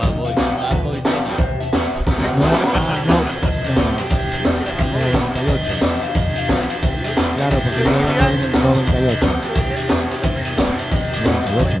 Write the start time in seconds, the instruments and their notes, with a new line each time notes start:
0.01 upright bass G1, steel-string acoustic guitar G2 D3 F3 B3 F4 G4, upright piano B4 D5 G5, clean electric guitar D#5, kick, closed hi-hat
0.23 steel-string acoustic guitar F3 B3 F4 G4, upright piano B4 D5 G5, clean electric guitar F5, closed hi-hat
0.36 upright bass B1, steel-string acoustic guitar F3 G4, upright piano G5, snare, closed hi-hat
0.57 steel-string acoustic guitar F3 B3 F4 G4, upright piano B4 D5, clean electric guitar G5, closed hi-hat
0.69 upright bass D2, steel-string acoustic guitar G2 D3 F3 B3 F4 G4, clean electric guitar B4, upright piano B4 D5 E5, kick, closed hi-hat
0.90 steel-string acoustic guitar F3 B3 F4 G4, upright piano B4 D5 G5, muted upright bass stroke, closed hi-hat
1.03 upright bass F2, steel-string acoustic guitar F3 B3 F4 G4, upright piano B4 F5, clean electric guitar F5 A5, snare, closed hi-hat
1.24 upright bass D2, steel-string acoustic guitar F3 B3 F4 G4, clean electric guitar D5 G5, upright piano D5 G5, snare, closed hi-hat
1.36 upright bass C2, steel-string acoustic guitar C3 G3 C4 E4 G4, clean electric guitar C5 E5, upright piano C5 E5 G5, kick, closed hi-hat
1.58 steel-string acoustic guitar C4 E4 G4, upright piano C5 E5 A5, clean electric guitar E5, muted upright bass stroke, closed hi-hat
1.72 upright bass E2, steel-string acoustic guitar G3 G4, upright piano C5 E5 G5, snare, closed hi-hat
1.93 steel-string acoustic guitar C4 E4 G4, upright piano C5 E5 G5, muted upright bass stroke, closed hi-hat
2.06 upright bass C2, steel-string acoustic guitar C3 G3 C4 E4 G4, upright piano C5 E5 G5, kick, snare
2.18 snare
2.26 steel-string acoustic guitar C4 E4 G4, upright piano C5 E5 G5, muted upright bass stroke
2.40 upright bass C2, steel-string acoustic guitar G3 C4 E4 G4, upright piano C5 E5 G5, snare
2.52 snare
2.61 steel-string acoustic guitar E4, upright piano C5 E5 A#5, muted upright bass stroke, snare
2.74 upright bass F1, steel-string acoustic guitar F3 F4 A4, clean electric guitar C5, upright piano C5 F5 A5, kick, ride
2.95 upright bass A1, steel-string acoustic guitar C4 F4 A4, upright piano C5 F5 A5, ride
3.09 upright bass D2, steel-string acoustic guitar F3 F4 A4, upright piano C5 F5, snare, ride
3.30 steel-string acoustic guitar C4 F4 A4, upright piano C5 F5 G5, ride
3.43 upright bass D2, steel-string acoustic guitar F3 C4 F4 A4, upright piano C5 F5 A5, clean electric guitar D#5, kick, ride
3.63 steel-string acoustic guitar C4 A4, upright piano C5 F5 A5, clean electric guitar D#5, muted upright bass stroke, ride
3.76 upright bass D2, steel-string acoustic guitar F3 F4 A4, clean electric guitar C5, upright piano C5 F5 A5, kick, snare, ride
3.97 steel-string acoustic guitar C4 F4 A4, clean electric guitar G4, upright piano C5 F5 A5, ride
4.10 upright bass C2, steel-string acoustic guitar C3 G3 C4 E4 G4, clean electric guitar G4, upright piano C5 E5 G5, kick, ride
4.31 steel-string acoustic guitar C4 G4, upright piano C5 E5 G5, ride
4.45 upright bass E2, steel-string acoustic guitar G3 G4, upright piano C5 E5 G5, snare, ride
4.66 steel-string acoustic guitar C4 E4 G4, upright piano C5 E5 G5, ride
4.78 upright bass G2, steel-string acoustic guitar C3 G3 C4 E4 G4, upright piano C5 E5 G5, kick, ride
4.99 steel-string acoustic guitar C4 E4 G4, upright piano C5 E5 G5, muted upright bass stroke, ride
5.13 upright bass A1, steel-string acoustic guitar G3, upright piano C5 E5 G5, kick, snare, ride
5.34 steel-string acoustic guitar C4 E4 G4, upright piano C5 E5 A5, muted upright bass stroke, ride
5.46 upright bass G1, steel-string acoustic guitar G2 D3 F3 B3 F4 G4, upright piano B4 D5 G5, clean electric guitar D#5, kick, ride
5.68 upright bass C2, steel-string acoustic guitar F3 B3 F4 G4, upright piano B4 D5 F5, clean electric guitar D#5, ride
5.80 upright bass E2, steel-string acoustic guitar F3 F4 G4, upright piano B4 G5, snare, ride
6.02 steel-string acoustic guitar F3 B3 F4, upright piano B4 D5 G5, clean electric guitar F5, ride
6.14 upright bass F2, steel-string acoustic guitar G2 D3 F3 B3 F4 G4, upright piano B4 D5 F5, clean electric guitar D#5, kick, ride
6.34 steel-string acoustic guitar F3 B3 F4 G4, upright piano B4 D5 G5, clean electric guitar F5, ride
6.48 upright bass B1, steel-string acoustic guitar F3, kick, snare, ride
6.69 steel-string acoustic guitar F3 B3 F4 G4, upright piano B4 D5 F5, ride
6.82 upright bass C2, steel-string acoustic guitar C3 G3 C4 E4 G4, upright piano C5 E5 G5, kick, ride
7.03 steel-string acoustic guitar C4 E4 G4, upright piano C5 E5 G5, ride
7.16 upright bass E2, steel-string acoustic guitar G3 G4, upright piano C5, snare, ride
7.37 steel-string acoustic guitar C4 E4 G4, upright piano C5 E5 G5, muted upright bass stroke, ride
7.50 upright bass G2, steel-string acoustic guitar C3 G3 C4 E4 G4, upright piano C5 E5 G5, kick, ride
7.72 steel-string acoustic guitar C4 E4 G4, upright piano C5 E5 A5, muted upright bass stroke, ride
7.85 upright bass G2, steel-string acoustic guitar G3, upright piano C5 E5 G5, kick, snare, ride
8.06 steel-string acoustic guitar C4 E4 G4, upright piano C5 E5 A5, muted upright bass stroke, snare, ride
8.18 upright bass F1, steel-string acoustic guitar F3 C4 F4 A4, upright piano C5 A5, clean electric guitar C5, kick, ride
8.40 upright bass A1, steel-string acoustic guitar C4 F4 A4, upright piano C5 F5 A5, ride
8.53 upright bass D2, steel-string acoustic guitar F3 F4 A4, upright piano G5, snare, ride
8.74 steel-string acoustic guitar C4 F4 A4, upright piano C5 F5 A5, ride
8.87 upright bass D2, steel-string acoustic guitar F3 C4 F4 A4, upright piano C5 F5 A5, clean electric guitar D#5, kick, ride
9.08 steel-string acoustic guitar C4 F4 A4, upright piano C5 B5, clean electric guitar D#5, ride
9.21 upright bass D2, upright piano C5 B5, clean electric guitar C5, kick, snare, ride
9.42 steel-string acoustic guitar C4 F4 A4, clean electric guitar G4, upright piano C5 F5 A5, muted upright bass stroke, ride
9.54 upright bass C2, steel-string acoustic guitar C3 G3 C4 E4 G4, clean electric guitar G4, upright piano C5 E5 G5, kick, ride
9.75 steel-string acoustic guitar C4 G4, upright piano C5 E5 G5, muted upright bass stroke, ride
9.88 upright bass E2, steel-string acoustic guitar G3 E4, upright piano C5 E5 G5, snare, ride
10.10 steel-string acoustic guitar C4 E4 G4, upright piano C5 E5 G5, ride
10.22 upright bass G2, steel-string acoustic guitar C3 G3 C4 E4 G4, upright piano C5 E5 G5, kick, ride
10.44 steel-string acoustic guitar C4 E4 G4, upright piano C5 E5 G5, muted upright bass stroke, ride
10.56 upright bass G2, steel-string acoustic guitar G3, upright piano C5 E5 G5, kick, snare, ride
10.77 steel-string acoustic guitar C4 E4 G4, upright piano C5 E5 A5, muted upright bass stroke, ride
10.90 upright bass G1, steel-string acoustic guitar G2 D3 F3 B3 F4 G4, upright piano B4 D5 G5, clean electric guitar D#5, kick, ride
11.11 upright bass C2, steel-string acoustic guitar F3 B3 F4 G4, upright piano B4 D5 G5, clean electric guitar D#5, ride
11.24 upright bass E2, steel-string acoustic guitar F3 B3 G4, upright piano G5, snare, ride
11.45 steel-string acoustic guitar F3 B3 F4 G4, upright piano B4 D5 G5, clean electric guitar F5, ride
11.58 upright bass F2, steel-string acoustic guitar G2 D3 F3 B3 F4 G4, upright piano B4 D5 G5, clean electric guitar D#5, kick, ride